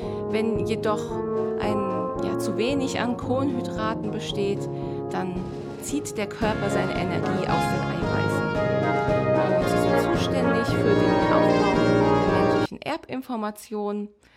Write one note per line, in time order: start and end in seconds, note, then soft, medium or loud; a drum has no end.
0.00 0.47 G#2 medium
0.00 0.77 G#3 medium
0.00 0.55 F#4 medium
0.00 concert bass drum medium
0.29 0.39 D#4 soft
0.29 0.39 F#4 soft
0.29 0.39 A#4 soft
0.29 0.38 C5 soft
0.29 0.39 C5 soft
0.29 snare soft
0.55 1.00 D#2 medium
0.55 0.68 F4 medium
0.55 concert bass drum medium
0.82 1.09 A#3 medium
0.82 0.94 D#4 soft
0.82 0.92 D#4 soft
0.82 0.91 F#4 soft
0.82 0.92 F#4 soft
0.82 0.92 A#4 soft
0.82 0.92 C5 soft
0.82 snare soft
1.08 1.54 A2 medium
1.08 1.59 A3 medium
1.08 1.20 F4 medium
1.08 concert bass drum medium
1.35 1.45 D#4 soft
1.35 1.45 F4 soft
1.35 1.60 F#4 medium
1.35 1.46 A4 soft
1.35 1.45 C5 medium
1.35 1.45 D#5 soft
1.35 snare soft
1.62 2.07 A2 medium
1.62 2.13 C4 medium
1.62 1.74 F4 medium
1.62 concert bass drum medium
1.88 2.00 D#4 medium
1.88 1.99 D#4 soft
1.88 1.98 F4 medium
1.88 1.99 F4 soft
1.88 1.98 A4 soft
1.88 1.98 C5 medium
1.88 1.98 D#5 medium
1.88 snare soft
2.15 2.60 A#2 medium
2.15 2.53 C#4 medium
2.15 2.65 F4 medium
2.15 concert bass drum medium
2.41 2.52 C#4 soft
2.41 2.52 F4 soft
2.41 2.51 C#5 soft
2.41 snare soft
2.57 2.96 A#3 medium
2.68 3.14 F2 medium
2.68 3.18 C#4 medium
2.68 concert bass drum medium
2.95 3.07 F#3 medium
2.95 3.05 C#4 soft
2.95 3.05 F4 soft
2.95 3.06 F4 soft
2.95 3.05 C#5 soft
2.95 snare soft
3.22 3.67 G#2 medium
3.22 3.99 F3 medium
3.22 3.72 C4 medium
3.22 concert bass drum medium
3.49 3.59 D#4 soft
3.49 3.58 F#4 soft
3.49 3.59 F#4 soft
3.49 3.58 G#4 soft
3.49 3.58 C5 medium
3.49 3.59 C5 soft
3.49 snare soft
3.76 4.20 D#2 medium
3.76 4.31 D#4 medium
3.76 concert bass drum medium
4.01 4.27 D#3 medium
4.01 4.12 D#4 soft
4.01 4.11 F#4 soft
4.01 4.12 F#4 soft
4.01 4.12 G#4 soft
4.01 4.11 C5 soft
4.01 4.12 C5 soft
4.01 snare soft
4.29 4.73 C#2 soft
4.29 6.12 C#3 medium
4.29 6.16 F4 soft
4.29 concert bass drum medium
4.55 4.65 C#4 soft
4.55 4.65 F4 soft
4.55 4.65 G#4 soft
4.55 4.65 C#5 soft
4.55 snare soft
4.82 5.27 G#1 soft
4.82 5.58 G#4 medium
4.82 concert bass drum medium
5.09 5.19 C#4 soft
5.09 5.19 F4 soft
5.09 5.19 G#4 soft
5.09 5.19 C#5 soft
5.09 snare soft
5.35 5.76 C#2 soft
5.35 concert bass drum medium
5.35 snare soft
5.63 5.73 C#4 soft
5.63 5.73 F4 soft
5.63 5.73 G#4 soft
5.63 5.89 A#4 soft
5.63 5.72 C#5 soft
5.89 6.33 G#1 medium
5.89 6.39 G#4 medium
5.89 concert bass drum medium
5.89 snare soft
6.16 6.26 C#4 soft
6.16 6.26 F4 soft
6.16 6.25 G#4 soft
6.16 6.25 C#5 soft
6.42 6.87 C#2 medium
6.42 7.18 F4 loud
6.42 6.67 C#5 medium
6.42 concert bass drum medium
6.42 snare medium
6.42 crash medium
6.69 6.78 G#3 medium
6.69 6.79 G#3 medium
6.69 6.78 C#4 medium
6.69 6.79 C#4 medium
6.69 6.79 F4 medium
6.69 6.81 D#5 medium
6.69 snare medium
6.82 snare medium
6.95 7.40 G#1 medium
6.95 7.07 F5 medium
6.95 concert bass drum medium
6.95 snare medium
7.22 7.32 G#3 medium
7.22 7.32 G#3 loud
7.22 7.32 C#4 medium
7.22 7.32 F4 medium
7.22 7.34 F#4 loud
7.22 7.34 C#5 medium
7.22 snare medium
7.35 snare medium
7.48 7.93 C#2 medium
7.48 7.98 F4 loud
7.48 7.73 G#5 loud
7.48 concert bass drum medium
7.48 snare medium
7.74 7.85 G#3 medium
7.74 7.84 C#4 medium
7.74 7.85 C#4 medium
7.74 7.85 F4 medium
7.74 8.01 F5 medium
7.74 snare medium
8.01 8.46 G#1 loud
8.01 8.52 A#4 loud
8.01 8.13 D#5 medium
8.01 concert bass drum medium
8.01 snare medium
8.28 8.38 G#3 medium
8.28 8.39 G#3 medium
8.28 8.38 C#4 loud
8.28 8.39 C#4 medium
8.28 8.39 F4 medium
8.28 8.40 C#5 medium
8.28 snare medium
8.55 8.99 C2 loud
8.55 9.35 G#4 loud
8.55 8.80 D#5 loud
8.55 concert bass drum medium
8.55 snare medium
8.55 crash soft
8.81 8.91 D#3 medium
8.81 8.91 G#3 medium
8.81 8.91 D#4 medium
8.81 8.91 D#4 loud
8.81 9.06 F5 medium
8.81 snare medium
8.95 snare medium
9.08 9.53 C2 loud
9.08 9.58 D#5 loud
9.08 concert bass drum medium
9.08 snare medium
9.34 9.44 D#3 medium
9.34 9.44 G#3 loud
9.34 9.45 G#3 medium
9.34 9.44 D#4 loud
9.34 9.44 D#4 medium
9.34 9.47 F#4 loud
9.34 snare medium
9.48 snare medium
9.61 10.05 A#1 loud
9.61 10.37 F4 loud
9.61 10.15 C#5 loud
9.61 concert bass drum medium
9.61 snare medium
9.87 9.98 F3 medium
9.87 9.98 A#3 medium
9.87 9.99 A#3 loud
9.87 9.98 C#4 medium
9.87 9.98 C#4 loud
9.87 snare medium
10.14 10.58 F2 loud
10.14 10.41 D#5 loud
10.14 concert bass drum medium
10.14 snare medium
10.41 10.51 F3 medium
10.41 10.51 A#3 medium
10.41 10.51 A#3 loud
10.41 10.51 C#4 medium
10.41 10.51 C#4 loud
10.41 10.67 C#5 loud
10.41 snare medium
10.67 11.14 A#1 loud
10.67 11.70 D#3 loud
10.67 11.70 G3 loud
10.67 11.71 G3 loud
10.67 11.70 D#4 loud
10.67 11.71 D#4 loud
10.67 11.43 C#5 loud
10.67 10.79 F5 loud
10.67 concert bass drum medium
10.67 snare medium
10.67 crash soft
10.94 11.70 D#5 medium
10.94 snare medium
11.08 snare medium
11.21 11.68 A#1 loud
11.21 concert bass drum medium
11.21 snare medium
11.47 11.72 C5 loud
11.47 snare medium
11.61 snare medium
11.73 12.21 A#1 loud
11.73 12.24 D#3 medium
11.73 12.23 G3 medium
11.73 12.24 G3 loud
11.73 12.23 D#4 loud
11.73 12.24 D#4 loud
11.73 11.98 A#4 loud
11.73 12.66 C#5 loud
11.73 concert bass drum medium
11.73 snare medium
12.00 12.27 G#4 loud
12.00 snare medium
12.27 12.66 A#1 loud
12.27 12.66 D#3 loud
12.27 12.66 G3 loud
12.27 12.66 G3 medium
12.27 12.66 D#4 medium
12.27 12.53 G4 loud
12.27 concert bass drum medium
12.27 snare medium
12.53 12.66 A#4 loud
12.53 snare medium